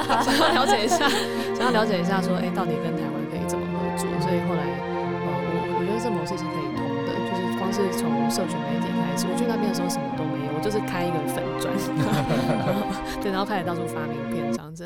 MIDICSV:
0, 0, Header, 1, 6, 480
1, 0, Start_track
1, 0, Tempo, 834492
1, 11, Time_signature, 4, 2, 24, 8
1, 1931, Tempo, 847458
1, 5771, Tempo, 865801
1, 7211, Tempo, 896861
1, 8196, End_track
2, 0, Start_track
2, 0, Title_t, "Violin section"
2, 0, Program_c, 0, 48
2, 0, Note_on_c, 0, 82, 70
2, 1185, Note_off_c, 0, 82, 0
2, 1928, Note_on_c, 0, 81, 82
2, 2623, Note_off_c, 0, 81, 0
2, 2643, Note_on_c, 0, 79, 68
2, 2886, Note_off_c, 0, 79, 0
2, 2890, Note_on_c, 0, 81, 84
2, 3611, Note_on_c, 0, 84, 82
2, 3613, Note_off_c, 0, 81, 0
2, 3853, Note_off_c, 0, 84, 0
2, 3856, Note_on_c, 0, 82, 79
2, 4578, Note_off_c, 0, 82, 0
2, 4578, Note_on_c, 0, 80, 71
2, 4813, Note_off_c, 0, 80, 0
2, 4816, Note_on_c, 0, 82, 80
2, 5283, Note_off_c, 0, 82, 0
2, 5294, Note_on_c, 0, 80, 82
2, 5773, Note_off_c, 0, 80, 0
2, 5774, Note_on_c, 0, 79, 70
2, 6485, Note_on_c, 0, 77, 63
2, 6491, Note_off_c, 0, 79, 0
2, 6724, Note_on_c, 0, 79, 77
2, 6727, Note_off_c, 0, 77, 0
2, 7448, Note_off_c, 0, 79, 0
2, 7451, Note_on_c, 0, 72, 58
2, 7682, Note_on_c, 0, 73, 59
2, 7690, Note_off_c, 0, 72, 0
2, 8196, Note_off_c, 0, 73, 0
2, 8196, End_track
3, 0, Start_track
3, 0, Title_t, "Violin section"
3, 0, Program_c, 1, 48
3, 9, Note_on_c, 1, 65, 52
3, 10, Note_on_c, 1, 73, 47
3, 1907, Note_off_c, 1, 65, 0
3, 1907, Note_off_c, 1, 73, 0
3, 1930, Note_on_c, 1, 65, 53
3, 1930, Note_on_c, 1, 72, 51
3, 3830, Note_off_c, 1, 72, 0
3, 3831, Note_off_c, 1, 65, 0
3, 3864, Note_on_c, 1, 65, 55
3, 3865, Note_on_c, 1, 73, 55
3, 5755, Note_off_c, 1, 65, 0
3, 5756, Note_off_c, 1, 73, 0
3, 5776, Note_on_c, 1, 63, 50
3, 5776, Note_on_c, 1, 72, 56
3, 7670, Note_off_c, 1, 63, 0
3, 7690, Note_on_c, 1, 73, 44
3, 7691, Note_off_c, 1, 72, 0
3, 7691, Note_on_c, 1, 65, 44
3, 8196, Note_off_c, 1, 65, 0
3, 8196, Note_off_c, 1, 73, 0
3, 8196, End_track
4, 0, Start_track
4, 0, Title_t, "Cello section"
4, 0, Program_c, 2, 48
4, 14, Note_on_c, 2, 67, 49
4, 246, Note_off_c, 2, 67, 0
4, 250, Note_on_c, 2, 65, 53
4, 490, Note_off_c, 2, 65, 0
4, 490, Note_on_c, 2, 67, 56
4, 1443, Note_on_c, 2, 65, 52
4, 1450, Note_off_c, 2, 67, 0
4, 1686, Note_off_c, 2, 65, 0
4, 1688, Note_on_c, 2, 63, 51
4, 1930, Note_off_c, 2, 63, 0
4, 1932, Note_on_c, 2, 65, 57
4, 2170, Note_off_c, 2, 65, 0
4, 2173, Note_on_c, 2, 67, 59
4, 2405, Note_off_c, 2, 67, 0
4, 2410, Note_on_c, 2, 69, 63
4, 2648, Note_off_c, 2, 69, 0
4, 2649, Note_on_c, 2, 70, 62
4, 2889, Note_off_c, 2, 70, 0
4, 2892, Note_on_c, 2, 69, 69
4, 3373, Note_off_c, 2, 69, 0
4, 3374, Note_on_c, 2, 65, 59
4, 3614, Note_off_c, 2, 65, 0
4, 3615, Note_on_c, 2, 63, 52
4, 3853, Note_on_c, 2, 61, 54
4, 3855, Note_off_c, 2, 63, 0
4, 4093, Note_off_c, 2, 61, 0
4, 4093, Note_on_c, 2, 65, 57
4, 4335, Note_off_c, 2, 65, 0
4, 4337, Note_on_c, 2, 67, 55
4, 4578, Note_off_c, 2, 67, 0
4, 4580, Note_on_c, 2, 65, 60
4, 4814, Note_off_c, 2, 65, 0
4, 4819, Note_on_c, 2, 63, 55
4, 5055, Note_off_c, 2, 63, 0
4, 5059, Note_on_c, 2, 61, 52
4, 5773, Note_on_c, 2, 63, 55
4, 5775, Note_off_c, 2, 61, 0
4, 6241, Note_off_c, 2, 63, 0
4, 6253, Note_on_c, 2, 65, 49
4, 6492, Note_off_c, 2, 65, 0
4, 6493, Note_on_c, 2, 67, 54
4, 6730, Note_on_c, 2, 63, 49
4, 6731, Note_off_c, 2, 67, 0
4, 6965, Note_on_c, 2, 65, 47
4, 6971, Note_off_c, 2, 63, 0
4, 7210, Note_on_c, 2, 67, 52
4, 7211, Note_off_c, 2, 65, 0
4, 7447, Note_on_c, 2, 63, 47
4, 7449, Note_off_c, 2, 67, 0
4, 7687, Note_on_c, 2, 65, 49
4, 7688, Note_off_c, 2, 63, 0
4, 8196, Note_off_c, 2, 65, 0
4, 8196, End_track
5, 0, Start_track
5, 0, Title_t, "Harp"
5, 0, Program_c, 3, 46
5, 8, Note_on_c, 3, 46, 52
5, 246, Note_on_c, 3, 65, 38
5, 485, Note_on_c, 3, 70, 36
5, 721, Note_off_c, 3, 65, 0
5, 728, Note_on_c, 3, 65, 36
5, 967, Note_on_c, 3, 53, 36
5, 1198, Note_off_c, 3, 65, 0
5, 1205, Note_on_c, 3, 65, 44
5, 1437, Note_off_c, 3, 70, 0
5, 1444, Note_on_c, 3, 70, 43
5, 1677, Note_off_c, 3, 65, 0
5, 1684, Note_on_c, 3, 65, 39
5, 1927, Note_on_c, 3, 41, 59
5, 1947, Note_off_c, 3, 70, 0
5, 1948, Note_off_c, 3, 46, 0
5, 2156, Note_off_c, 3, 65, 0
5, 2163, Note_on_c, 3, 65, 40
5, 2404, Note_on_c, 3, 72, 42
5, 2637, Note_off_c, 3, 65, 0
5, 2644, Note_on_c, 3, 65, 42
5, 2884, Note_on_c, 3, 48, 40
5, 3122, Note_off_c, 3, 65, 0
5, 3128, Note_on_c, 3, 65, 50
5, 3191, Note_off_c, 3, 53, 0
5, 3362, Note_off_c, 3, 72, 0
5, 3369, Note_on_c, 3, 72, 44
5, 3605, Note_off_c, 3, 65, 0
5, 3612, Note_on_c, 3, 65, 40
5, 3851, Note_on_c, 3, 46, 57
5, 3870, Note_off_c, 3, 48, 0
5, 3871, Note_off_c, 3, 41, 0
5, 3871, Note_off_c, 3, 72, 0
5, 4087, Note_off_c, 3, 65, 0
5, 4094, Note_on_c, 3, 65, 39
5, 4337, Note_on_c, 3, 70, 41
5, 4574, Note_off_c, 3, 65, 0
5, 4580, Note_on_c, 3, 65, 43
5, 4820, Note_on_c, 3, 53, 36
5, 5046, Note_off_c, 3, 65, 0
5, 5053, Note_on_c, 3, 65, 50
5, 5286, Note_off_c, 3, 70, 0
5, 5293, Note_on_c, 3, 70, 45
5, 5527, Note_off_c, 3, 65, 0
5, 5534, Note_on_c, 3, 65, 42
5, 5772, Note_on_c, 3, 48, 56
5, 5790, Note_off_c, 3, 46, 0
5, 5792, Note_off_c, 3, 65, 0
5, 5792, Note_off_c, 3, 70, 0
5, 5793, Note_off_c, 3, 53, 0
5, 6009, Note_on_c, 3, 63, 38
5, 6251, Note_on_c, 3, 75, 41
5, 6484, Note_off_c, 3, 63, 0
5, 6490, Note_on_c, 3, 63, 36
5, 6728, Note_on_c, 3, 55, 31
5, 6961, Note_off_c, 3, 63, 0
5, 6967, Note_on_c, 3, 63, 39
5, 7209, Note_off_c, 3, 75, 0
5, 7215, Note_on_c, 3, 75, 39
5, 7443, Note_off_c, 3, 63, 0
5, 7450, Note_on_c, 3, 63, 35
5, 7690, Note_on_c, 3, 46, 47
5, 7708, Note_off_c, 3, 55, 0
5, 7709, Note_off_c, 3, 48, 0
5, 7709, Note_off_c, 3, 63, 0
5, 7710, Note_off_c, 3, 75, 0
5, 7932, Note_on_c, 3, 65, 35
5, 8171, Note_on_c, 3, 73, 37
5, 8196, Note_off_c, 3, 46, 0
5, 8196, Note_off_c, 3, 65, 0
5, 8196, Note_off_c, 3, 73, 0
5, 8196, End_track
6, 0, Start_track
6, 0, Title_t, "Viola section"
6, 0, Program_c, 4, 48
6, 6, Note_on_c, 4, 58, 51
6, 1905, Note_off_c, 4, 58, 0
6, 1925, Note_on_c, 4, 53, 63
6, 3828, Note_off_c, 4, 53, 0
6, 3852, Note_on_c, 4, 58, 66
6, 5749, Note_off_c, 4, 58, 0
6, 5767, Note_on_c, 4, 60, 58
6, 7666, Note_off_c, 4, 60, 0
6, 7689, Note_on_c, 4, 58, 54
6, 8196, Note_off_c, 4, 58, 0
6, 8196, End_track
0, 0, End_of_file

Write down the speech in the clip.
想要了解一下，想要了解一下说，哎、到底跟台湾可以怎么合作？所以后来，呃，我我我觉得这模式是可以通的，就是光是从社群媒体开始，我去那边的时候什么都没有，我就是开一个粉砖对，然后开始到处发名片这样子。